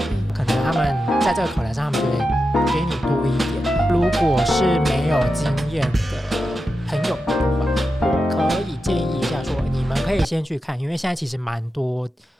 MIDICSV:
0, 0, Header, 1, 5, 480
1, 0, Start_track
1, 0, Key_signature, -2, "minor"
1, 0, Tempo, 364520
1, 150, Time_signature, 4, 2, 24, 8
1, 13496, End_track
2, 0, Start_track
2, 0, Title_t, "Grand piano"
2, 0, Program_c, 0, 0
2, 625, Note_on_c, 0, 58, 57
2, 634, Note_on_c, 0, 60, 51
2, 638, Note_on_c, 0, 67, 58
2, 640, Note_on_c, 0, 63, 50
2, 911, Note_off_c, 0, 58, 0
2, 916, Note_off_c, 0, 60, 0
2, 918, Note_off_c, 0, 63, 0
2, 918, Note_off_c, 0, 67, 0
2, 998, Note_on_c, 0, 77, 78
2, 1132, Note_off_c, 0, 77, 0
2, 1164, Note_on_c, 0, 79, 69
2, 1419, Note_on_c, 0, 58, 68
2, 1420, Note_on_c, 0, 60, 61
2, 1425, Note_on_c, 0, 63, 57
2, 1428, Note_on_c, 0, 67, 75
2, 1443, Note_off_c, 0, 79, 0
2, 1470, Note_on_c, 0, 80, 82
2, 1570, Note_off_c, 0, 58, 0
2, 1570, Note_off_c, 0, 60, 0
2, 1573, Note_off_c, 0, 63, 0
2, 1574, Note_off_c, 0, 67, 0
2, 1607, Note_off_c, 0, 80, 0
2, 1646, Note_on_c, 0, 82, 81
2, 1924, Note_off_c, 0, 82, 0
2, 2551, Note_on_c, 0, 60, 56
2, 2552, Note_on_c, 0, 56, 60
2, 2552, Note_on_c, 0, 64, 56
2, 2556, Note_on_c, 0, 65, 66
2, 2833, Note_off_c, 0, 56, 0
2, 2833, Note_off_c, 0, 60, 0
2, 2833, Note_off_c, 0, 64, 0
2, 2835, Note_off_c, 0, 65, 0
2, 2892, Note_on_c, 0, 79, 85
2, 3037, Note_off_c, 0, 79, 0
2, 3055, Note_on_c, 0, 80, 73
2, 3347, Note_off_c, 0, 80, 0
2, 3347, Note_on_c, 0, 56, 77
2, 3347, Note_on_c, 0, 59, 68
2, 3349, Note_on_c, 0, 63, 66
2, 3350, Note_on_c, 0, 65, 76
2, 3372, Note_on_c, 0, 82, 89
2, 3492, Note_off_c, 0, 56, 0
2, 3493, Note_off_c, 0, 59, 0
2, 3494, Note_off_c, 0, 63, 0
2, 3494, Note_off_c, 0, 65, 0
2, 3517, Note_off_c, 0, 82, 0
2, 3546, Note_on_c, 0, 83, 84
2, 3723, Note_off_c, 0, 83, 0
2, 3992, Note_on_c, 0, 58, 66
2, 4000, Note_on_c, 0, 62, 54
2, 4003, Note_on_c, 0, 63, 58
2, 4005, Note_on_c, 0, 65, 65
2, 4821, Note_on_c, 0, 76, 84
2, 4961, Note_off_c, 0, 76, 0
2, 4995, Note_on_c, 0, 77, 81
2, 5276, Note_off_c, 0, 77, 0
2, 5299, Note_on_c, 0, 75, 85
2, 5329, Note_off_c, 0, 58, 0
2, 5333, Note_off_c, 0, 62, 0
2, 5334, Note_off_c, 0, 63, 0
2, 5336, Note_off_c, 0, 65, 0
2, 5439, Note_off_c, 0, 75, 0
2, 5482, Note_on_c, 0, 79, 95
2, 5760, Note_off_c, 0, 79, 0
2, 5777, Note_on_c, 0, 77, 85
2, 5904, Note_on_c, 0, 60, 60
2, 5904, Note_on_c, 0, 66, 60
2, 5904, Note_on_c, 0, 69, 76
2, 5905, Note_on_c, 0, 58, 68
2, 5918, Note_off_c, 0, 77, 0
2, 5939, Note_on_c, 0, 78, 82
2, 6664, Note_off_c, 0, 78, 0
2, 6732, Note_on_c, 0, 75, 88
2, 6876, Note_off_c, 0, 75, 0
2, 6912, Note_on_c, 0, 74, 69
2, 7245, Note_off_c, 0, 58, 0
2, 7245, Note_off_c, 0, 60, 0
2, 7245, Note_off_c, 0, 66, 0
2, 7245, Note_off_c, 0, 69, 0
2, 7336, Note_off_c, 0, 74, 0
2, 8316, Note_on_c, 0, 58, 48
2, 8321, Note_on_c, 0, 62, 43
2, 8326, Note_on_c, 0, 65, 44
2, 8332, Note_on_c, 0, 69, 51
2, 8594, Note_off_c, 0, 58, 0
2, 8596, Note_off_c, 0, 62, 0
2, 8599, Note_off_c, 0, 65, 0
2, 8602, Note_off_c, 0, 69, 0
2, 9140, Note_on_c, 0, 75, 72
2, 9280, Note_off_c, 0, 75, 0
2, 9322, Note_on_c, 0, 74, 60
2, 9576, Note_on_c, 0, 58, 64
2, 9578, Note_on_c, 0, 62, 62
2, 9579, Note_on_c, 0, 63, 57
2, 9579, Note_on_c, 0, 67, 62
2, 9600, Note_off_c, 0, 74, 0
2, 9621, Note_on_c, 0, 72, 74
2, 9761, Note_off_c, 0, 72, 0
2, 9778, Note_on_c, 0, 70, 61
2, 10068, Note_off_c, 0, 70, 0
2, 10094, Note_on_c, 0, 72, 72
2, 10190, Note_off_c, 0, 58, 0
2, 10191, Note_off_c, 0, 62, 0
2, 10192, Note_off_c, 0, 63, 0
2, 10192, Note_off_c, 0, 67, 0
2, 10238, Note_off_c, 0, 72, 0
2, 10262, Note_on_c, 0, 74, 63
2, 10550, Note_off_c, 0, 74, 0
2, 10553, Note_on_c, 0, 57, 71
2, 10559, Note_on_c, 0, 63, 62
2, 10560, Note_on_c, 0, 60, 64
2, 10564, Note_on_c, 0, 67, 75
2, 10565, Note_on_c, 0, 77, 80
2, 10713, Note_off_c, 0, 77, 0
2, 10755, Note_on_c, 0, 75, 64
2, 11037, Note_off_c, 0, 75, 0
2, 11054, Note_on_c, 0, 79, 91
2, 11143, Note_off_c, 0, 79, 0
2, 11159, Note_off_c, 0, 57, 0
2, 11162, Note_off_c, 0, 63, 0
2, 11163, Note_off_c, 0, 60, 0
2, 11164, Note_off_c, 0, 67, 0
2, 11672, Note_on_c, 0, 55, 54
2, 11678, Note_on_c, 0, 60, 50
2, 11679, Note_on_c, 0, 62, 47
2, 11683, Note_on_c, 0, 65, 60
2, 13012, Note_off_c, 0, 55, 0
2, 13015, Note_off_c, 0, 60, 0
2, 13015, Note_off_c, 0, 62, 0
2, 13017, Note_off_c, 0, 65, 0
2, 13146, Note_on_c, 0, 74, 69
2, 13434, Note_off_c, 0, 74, 0
2, 13455, Note_on_c, 0, 79, 97
2, 13496, Note_off_c, 0, 79, 0
2, 13496, End_track
3, 0, Start_track
3, 0, Title_t, "Upright bass"
3, 0, Program_c, 1, 32
3, 146, Note_on_c, 1, 32, 80
3, 890, Note_off_c, 1, 32, 0
3, 1108, Note_on_c, 1, 39, 80
3, 2019, Note_off_c, 1, 39, 0
3, 2058, Note_on_c, 1, 38, 81
3, 2974, Note_off_c, 1, 38, 0
3, 3021, Note_on_c, 1, 37, 75
3, 3935, Note_off_c, 1, 37, 0
3, 3985, Note_on_c, 1, 36, 74
3, 4897, Note_off_c, 1, 36, 0
3, 4942, Note_on_c, 1, 31, 81
3, 5855, Note_off_c, 1, 31, 0
3, 5902, Note_on_c, 1, 38, 76
3, 6349, Note_off_c, 1, 38, 0
3, 6380, Note_on_c, 1, 37, 63
3, 6828, Note_off_c, 1, 37, 0
3, 6863, Note_on_c, 1, 33, 85
3, 7775, Note_off_c, 1, 33, 0
3, 7820, Note_on_c, 1, 31, 74
3, 8565, Note_off_c, 1, 31, 0
3, 8779, Note_on_c, 1, 34, 85
3, 9377, Note_off_c, 1, 34, 0
3, 9414, Note_on_c, 1, 38, 50
3, 9565, Note_off_c, 1, 38, 0
3, 9573, Note_on_c, 1, 35, 60
3, 9727, Note_off_c, 1, 35, 0
3, 9742, Note_on_c, 1, 36, 80
3, 10486, Note_off_c, 1, 36, 0
3, 10532, Note_on_c, 1, 40, 68
3, 10689, Note_off_c, 1, 40, 0
3, 10705, Note_on_c, 1, 41, 76
3, 11152, Note_off_c, 1, 41, 0
3, 11177, Note_on_c, 1, 33, 69
3, 11628, Note_off_c, 1, 33, 0
3, 11661, Note_on_c, 1, 34, 82
3, 12407, Note_off_c, 1, 34, 0
3, 12462, Note_on_c, 1, 35, 64
3, 12612, Note_off_c, 1, 35, 0
3, 12620, Note_on_c, 1, 29, 81
3, 13496, Note_off_c, 1, 29, 0
3, 13496, End_track
4, 0, Start_track
4, 0, Title_t, "Muted upright bass strokes"
4, 936, Note_on_c, 9, 29, 38
4, 1068, Note_off_c, 9, 29, 0
4, 8605, Note_on_c, 9, 29, 34
4, 8737, Note_off_c, 9, 29, 0
4, 13496, End_track
5, 0, Start_track
5, 0, Title_t, "Drums"
5, 151, Note_on_c, 9, 25, 45
5, 151, Note_on_c, 9, 36, 34
5, 283, Note_off_c, 9, 36, 0
5, 629, Note_on_c, 9, 44, 64
5, 633, Note_on_c, 9, 38, 63
5, 761, Note_off_c, 9, 44, 0
5, 765, Note_off_c, 9, 38, 0
5, 940, Note_on_c, 9, 38, 34
5, 1071, Note_off_c, 9, 38, 0
5, 1108, Note_on_c, 9, 36, 31
5, 1112, Note_off_c, 9, 25, 0
5, 1112, Note_on_c, 9, 25, 53
5, 1240, Note_off_c, 9, 36, 0
5, 1583, Note_on_c, 9, 44, 50
5, 1587, Note_on_c, 9, 38, 54
5, 1715, Note_off_c, 9, 44, 0
5, 1719, Note_off_c, 9, 38, 0
5, 1905, Note_on_c, 9, 38, 38
5, 2036, Note_off_c, 9, 38, 0
5, 2066, Note_off_c, 9, 25, 0
5, 2066, Note_on_c, 9, 25, 42
5, 2067, Note_on_c, 9, 36, 36
5, 2198, Note_off_c, 9, 36, 0
5, 2541, Note_on_c, 9, 44, 66
5, 2545, Note_on_c, 9, 38, 61
5, 2672, Note_off_c, 9, 44, 0
5, 2676, Note_off_c, 9, 38, 0
5, 3025, Note_on_c, 9, 36, 34
5, 3028, Note_off_c, 9, 25, 0
5, 3028, Note_on_c, 9, 25, 44
5, 3157, Note_off_c, 9, 36, 0
5, 3505, Note_on_c, 9, 44, 47
5, 3509, Note_on_c, 9, 38, 49
5, 3636, Note_off_c, 9, 44, 0
5, 3640, Note_off_c, 9, 38, 0
5, 3821, Note_on_c, 9, 38, 41
5, 3953, Note_off_c, 9, 38, 0
5, 3989, Note_on_c, 9, 36, 35
5, 3992, Note_off_c, 9, 25, 0
5, 3992, Note_on_c, 9, 25, 55
5, 4121, Note_off_c, 9, 36, 0
5, 4463, Note_on_c, 9, 44, 64
5, 4467, Note_on_c, 9, 38, 64
5, 4595, Note_off_c, 9, 44, 0
5, 4599, Note_off_c, 9, 38, 0
5, 4790, Note_on_c, 9, 38, 37
5, 4922, Note_off_c, 9, 38, 0
5, 4950, Note_on_c, 9, 36, 30
5, 4956, Note_off_c, 9, 25, 0
5, 4956, Note_on_c, 9, 25, 44
5, 5082, Note_off_c, 9, 36, 0
5, 5429, Note_on_c, 9, 44, 54
5, 5433, Note_on_c, 9, 38, 53
5, 5560, Note_off_c, 9, 44, 0
5, 5564, Note_off_c, 9, 38, 0
5, 5747, Note_on_c, 9, 38, 37
5, 5879, Note_off_c, 9, 38, 0
5, 5908, Note_on_c, 9, 36, 36
5, 5909, Note_off_c, 9, 25, 0
5, 5909, Note_on_c, 9, 25, 47
5, 6040, Note_off_c, 9, 36, 0
5, 6383, Note_on_c, 9, 44, 59
5, 6387, Note_on_c, 9, 38, 65
5, 6515, Note_off_c, 9, 44, 0
5, 6519, Note_off_c, 9, 38, 0
5, 6858, Note_on_c, 9, 47, 46
5, 6990, Note_off_c, 9, 47, 0
5, 7179, Note_on_c, 9, 47, 63
5, 7311, Note_off_c, 9, 47, 0
5, 7333, Note_on_c, 9, 44, 51
5, 7337, Note_on_c, 9, 43, 54
5, 7465, Note_off_c, 9, 44, 0
5, 7469, Note_off_c, 9, 43, 0
5, 7663, Note_on_c, 9, 43, 84
5, 7795, Note_off_c, 9, 43, 0
5, 7825, Note_on_c, 9, 36, 68
5, 7832, Note_off_c, 9, 25, 0
5, 7832, Note_on_c, 9, 25, 49
5, 7832, Note_on_c, 9, 49, 72
5, 7957, Note_off_c, 9, 36, 0
5, 7964, Note_off_c, 9, 49, 0
5, 8306, Note_on_c, 9, 44, 55
5, 8310, Note_on_c, 9, 38, 52
5, 8438, Note_off_c, 9, 44, 0
5, 8442, Note_off_c, 9, 38, 0
5, 8626, Note_on_c, 9, 38, 31
5, 8758, Note_off_c, 9, 38, 0
5, 8784, Note_on_c, 9, 36, 34
5, 8785, Note_off_c, 9, 25, 0
5, 8785, Note_on_c, 9, 25, 45
5, 8916, Note_off_c, 9, 36, 0
5, 9260, Note_on_c, 9, 44, 47
5, 9264, Note_on_c, 9, 38, 52
5, 9392, Note_off_c, 9, 44, 0
5, 9396, Note_off_c, 9, 38, 0
5, 9586, Note_on_c, 9, 38, 38
5, 9718, Note_off_c, 9, 38, 0
5, 9745, Note_on_c, 9, 36, 36
5, 9750, Note_off_c, 9, 25, 0
5, 9750, Note_on_c, 9, 25, 53
5, 9877, Note_off_c, 9, 36, 0
5, 10217, Note_on_c, 9, 44, 50
5, 10221, Note_on_c, 9, 38, 55
5, 10349, Note_off_c, 9, 44, 0
5, 10353, Note_off_c, 9, 38, 0
5, 10705, Note_on_c, 9, 36, 31
5, 10707, Note_off_c, 9, 25, 0
5, 10707, Note_on_c, 9, 25, 43
5, 10836, Note_off_c, 9, 36, 0
5, 11181, Note_on_c, 9, 44, 54
5, 11185, Note_on_c, 9, 38, 54
5, 11312, Note_off_c, 9, 44, 0
5, 11316, Note_off_c, 9, 38, 0
5, 11662, Note_off_c, 9, 25, 0
5, 11662, Note_on_c, 9, 25, 45
5, 11667, Note_on_c, 9, 36, 36
5, 11799, Note_off_c, 9, 36, 0
5, 12137, Note_on_c, 9, 44, 49
5, 12141, Note_on_c, 9, 38, 57
5, 12269, Note_off_c, 9, 44, 0
5, 12273, Note_off_c, 9, 38, 0
5, 12457, Note_on_c, 9, 38, 32
5, 12589, Note_off_c, 9, 38, 0
5, 12620, Note_off_c, 9, 25, 0
5, 12620, Note_on_c, 9, 25, 50
5, 12625, Note_on_c, 9, 36, 35
5, 12757, Note_off_c, 9, 36, 0
5, 13101, Note_on_c, 9, 44, 53
5, 13105, Note_on_c, 9, 38, 48
5, 13233, Note_off_c, 9, 44, 0
5, 13237, Note_off_c, 9, 38, 0
5, 13417, Note_on_c, 9, 51, 68
5, 13421, Note_on_c, 9, 36, 81
5, 13496, Note_off_c, 9, 25, 0
5, 13496, Note_off_c, 9, 36, 0
5, 13496, Note_off_c, 9, 51, 0
5, 13496, End_track
0, 0, End_of_file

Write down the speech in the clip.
嗯，可能他们在这个考量上，他们就会给你多一点。如果是没有经验的朋友们的话，我可以建议一下说，你们可以先去看，因为现在其实蛮多，